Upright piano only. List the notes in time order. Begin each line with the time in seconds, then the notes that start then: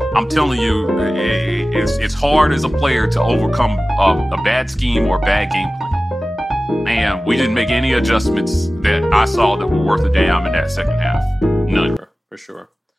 0.01 C5
0.12 A#4
0.30 D#4
0.41 F#4
0.58 A#4
0.69 A4
0.84 B4
0.88 G3 C4 F4 A4 C5
0.99 D#5
1.18 C5
1.30 C#5
1.48 F4
1.59 G#4
1.74 F3 A#3 D#4 G#4 C5
1.87 C#5
2.31 F3 A#3 D#4 G4
2.74 C5
2.90 A4
3.02 A#4
3.20 C5
3.30 F3 A#3 D#4 G4 C#5
3.48 D5
3.60 D#5
3.78 F5
3.89 G#5
4.06 F3 A#3 D#4 G4 F#5
4.19 G5
4.37 A#5
4.95 F3 A#3 D#4 G4 C#5
5.05 D#5
5.22 F#5
5.34 G5
5.51 G#5
5.64 G5
5.81 A#5
5.93 G#5
6.11 C5
6.22 D#5
6.38 G5
6.50 G#5
6.69 F3 A#3 D#4 G#4
6.97 F5
7.08 D#5
7.27 F3 A#3 D#4 G4 G#4
7.39 C5
7.57 D#5
7.70 E5
7.89 A#4
7.97 G3 A#3 C#4 E4
8.25 F3 A#3 D#4 G4
8.86 G#4
9.03 A#4
9.15 G4
9.34 F4
9.43 F#4
9.54 G#4
9.62 F#4
9.70 D#3 G#3 C#4 F4 F#4
9.88 A#4
9.99 B4
10.16 F3 A#3 D#4 G4 C#5
10.28 F5
10.45 D#5
10.59 C#5
10.76 D5
10.88 D#5
11.04 F5
11.14 F#5
11.41 F3 A#3 D#4 G#4
11.72 F3 A#3 D#4 G#4